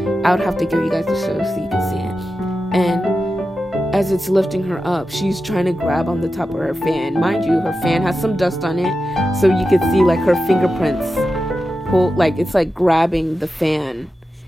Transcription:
grand piano
Already playing: E4 G4
0.06 G3 C5
0.24 E5
0.39 G3 D5
0.56 C5
0.73 G3 B4
0.91 D5
1.07 G3 C5
1.23 D5
1.39 G3 E5
1.71 F#2 F#3 D4 A4 F#5
2.05 F#3
2.39 F#3
2.72 F#3 A5
2.87 F#5
3.04 G3 D4 G4 E5
3.38 G3 D5
3.57 C5
3.73 D2 D3 D4 G4 E5
4.08 D3
4.42 D3 D5
4.77 D3
5.13 D3 D4 F#4
5.47 D3
5.80 E2 E3 B3 E4 E5
6.16 E3
6.50 E3
6.82 E3 A5
7.16 A2 C#4 E4 G5
7.33 E5
7.49 A2 F#5
7.66 G5
7.82 D2 D3 C4 D4 F#5
8.17 D3
8.51 D3
8.84 D3 A5
9.16 G2 B3 D4 G5
9.49 G2 F#5
9.66 G5
9.81 E2 E3 B3 D4 G5
10.00 B5
10.16 E3 A5
10.33 G5
10.49 A2 A3 C4 F#5
10.82 A2 E5
11.00 D5
11.17 D3 A3 D4 C5
11.35 A4
11.50 D3 B4
11.69 A4
11.86 G1 G2 B3 D4 A4
12.22 G2

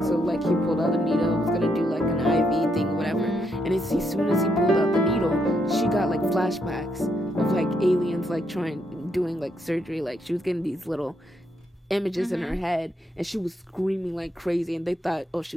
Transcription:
grand piano
Already playing: G3
0.05 A#3 C4 D#4
0.33 D4
0.45 F2 D#3 A3 C4
0.84 G3 A3 C4 D4 D#4 F4
1.10 F3 A3 D4
1.22 A#1
1.48 F4
1.61 A3 A#3 C4 D4 G4
2.00 F1 A3 C4 E4
2.25 A3 D4 F4
2.37 A3 A#3 C4 D4
2.63 F3 A#3 D4
2.76 G2
3.13 G3 A3 A#3 F4
3.52 C2
3.90 E3 A#3 C4 D4
4.18 D4
4.29 F2 G3 A3 E4
4.57 F4
4.68 F3 G3 A3 D4 G4
4.94 G3 A3 E4
5.07 C2
5.31 D4
5.45 F3 G3 A3 C4 D4
5.71 A3 D4 F4
5.84 C2
6.22 F3 G3 A3 D4
6.61 C2
6.99 F3 G3 A3 D4
7.35 F2 D3 G3 A3 C4

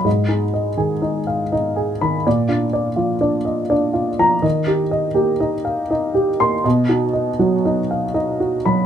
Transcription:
upright piano
0.05 G#2 D#5
0.28 D#4 G#4
0.54 D#5
0.77 D#3 G#4
1.02 D#4 D#5
1.27 F5
1.52 D#4 D#5
1.76 G#4
2.01 D#3 B5
2.27 A#2 D5
2.48 D4 F4
2.73 D5
2.96 F3 F4
3.21 D4 D5
3.45 D#5
3.70 D4 D5
3.93 F4
4.19 F3 A#5
4.42 D#3 D#5
4.67 D#4 G4
4.91 D#5
5.14 A#3 G4
5.40 D#4 D#5
5.65 F5
5.90 D#4 D#5
6.14 G4
6.40 A#3 C6
6.64 B2 D#5
6.89 D#4 F#4
7.13 D#5
7.39 F#3 F#4
7.65 D#4 D#5
7.91 F5
8.14 D#4 D#5
8.40 F#4
8.65 F#3 B5

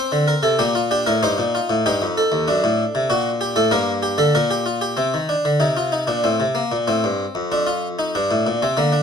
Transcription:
harpsichord
Already playing: C4 C5
0.12 D3
0.28 A#4
0.43 C3 A4
0.59 A#2 A#3 G4
0.75 F4
0.91 D4 G4
1.06 A2 A#4
1.23 G2 D#4 C5
1.38 A#2
1.55 F4
1.70 A2
1.86 G2 D#4 G4
2.02 F2
2.17 A4
2.32 D#2
2.48 F#2 D4
2.64 A2
2.95 C3
3.10 A#2 F#4
3.41 G4
3.56 A2 A4
3.71 G2 A#3 A#4
4.03 G4
4.18 D3 A4
4.35 A#2 A#4
4.51 G4
4.66 F4
4.81 G4
4.97 C3 C4
5.14 D#3
5.29 D4
5.45 D3
5.60 C3 D#4
5.77 F4
5.92 D#4
6.07 A#2 D4
6.24 A2 C4
6.40 C3
6.55 A#3
6.72 A#2
6.87 A2 C4
7.04 G2
7.35 F2
7.52 F2 D4
7.67 F4
7.99 D#4
8.15 G2 D4
8.31 A2
8.47 A#2
8.62 C3 C4
8.77 D3 A#3
8.93 D4

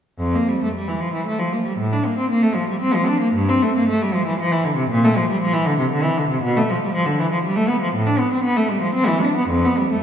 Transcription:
cello
0.19 F2
0.35 A#3
0.49 G3
0.63 A3
0.74 G3
0.88 E3
1.00 F3
1.14 E3
1.27 A3
1.39 F3
1.53 A#3
1.65 G3
1.78 A2
1.92 D4
2.06 A#3
2.18 C4
2.30 A#3
2.42 A3
2.55 F3
2.69 G3
2.81 C4
2.94 F3
3.07 D4
3.20 A#3
3.34 G2
3.49 C4
3.62 A3
3.76 A#3
3.88 A3
4.02 G3
4.14 F3
4.26 E3
4.39 F3
4.51 E3
4.65 D3
4.76 C3
4.89 A#2
5.04 A3
5.17 F3
5.30 G3
5.41 F3
5.53 E3
5.65 D3
5.79 C3
5.91 D3
6.03 E3
6.17 D3
6.30 C3
6.42 B2
6.57 A3
6.70 F3
6.83 G3
6.93 F3
7.06 D3
7.19 E3
7.31 F3
7.44 G3
7.56 A3
7.68 B3
7.81 F3
7.94 A2
8.07 D4
8.19 B3
8.32 C4
8.43 B3
8.56 A3
8.69 G3
8.81 F3
8.94 C4
9.07 E3
9.21 D4
9.35 B3
9.49 F2
9.65 B3
9.78 G3
9.91 A3

